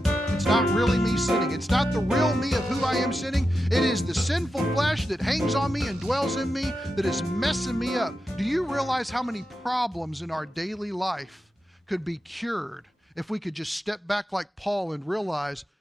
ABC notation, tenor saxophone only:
X:1
M:4/4
L:1/16
Q:1/4=73
K:Gmix
V:1 name="Tenor saxophone"
D2 F4 E z D2 C2 B,3 z | z16 | D2 F4 E z D2 C2 C3 z | z16 |]